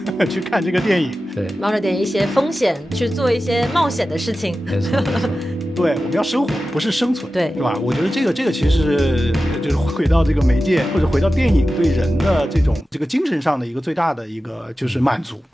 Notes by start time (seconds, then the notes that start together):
Already playing: G3 B3 D4 E4 G4
0.05 G3 B3 D4 E4 F#4, closed hi-hat
0.26 snare, closed hi-hat
0.42 closed hi-hat
0.62 closed hi-hat
0.78 snare, closed hi-hat
0.97 closed hi-hat
1.13 closed hi-hat
1.33 closed hi-hat
1.49 closed hi-hat
1.69 closed hi-hat
1.84 G3 B3 D4 E4 F#4
2.04 closed hi-hat
2.20 snare, closed hi-hat
2.40 closed hi-hat
2.56 closed hi-hat
2.76 closed hi-hat
2.89 G2 F3 B3 D4 E4 A4, closed hi-hat
3.11 closed hi-hat
3.27 closed hi-hat
3.46 closed hi-hat
3.63 snare, closed hi-hat
3.82 closed hi-hat
3.98 closed hi-hat
4.18 closed hi-hat
4.34 closed hi-hat
4.54 closed hi-hat
4.69 G2 F3 B3 D4 E4 B4
4.89 closed hi-hat
5.05 snare, closed hi-hat
5.25 closed hi-hat
5.42 closed hi-hat
5.61 closed hi-hat
5.76 G3 C4 D4 E4 B4, closed hi-hat
5.97 snare, closed hi-hat
6.13 closed hi-hat
6.32 closed hi-hat
6.48 snare, closed hi-hat
6.68 closed hi-hat
6.84 closed hi-hat
7.04 closed hi-hat
7.20 closed hi-hat
7.40 closed hi-hat
7.54 G3 C4 D4 E4 B4
7.75 closed hi-hat
7.92 snare, closed hi-hat
8.11 closed hi-hat
8.27 closed hi-hat
8.47 closed hi-hat
8.62 E1 G3 D4 E4 F#4 B4, kick, closed hi-hat, tambourine
8.82 closed hi-hat
8.98 E1, closed hi-hat, tambourine
9.18 closed hi-hat, tambourine
9.34 snare, closed hi-hat, tambourine
9.54 closed hi-hat
9.70 D2, closed hi-hat, tambourine
9.90 closed hi-hat, tambourine
10.05 E2, kick, closed hi-hat, tambourine
10.25 G1, closed hi-hat
10.40 G3 D4 E4 F#4 D5, kick, tambourine
10.61 closed hi-hat, tambourine
10.77 snare, closed hi-hat, tambourine
10.97 E1, closed hi-hat
11.13 E1, closed hi-hat, tambourine
11.32 closed hi-hat, tambourine
11.47 G3 D4 E4 F#4 B4, kick, closed hi-hat, tambourine
11.68 snare, closed hi-hat
11.84 E1, closed hi-hat, tambourine
12.04 closed hi-hat, tambourine
12.20 snare, closed hi-hat, tambourine
12.40 closed hi-hat
12.56 D2, kick, closed hi-hat, tambourine
12.75 closed hi-hat, tambourine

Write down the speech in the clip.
去看这个电影，对，冒着点一些风险去做一些。冒险的事情，没错没错。对，我们要生活，不是生存，对，是吧？我觉得这个这个其实是就是回到这个媒介，或者回到电影对人的这种这个精神上的一个最大的一个就是满足。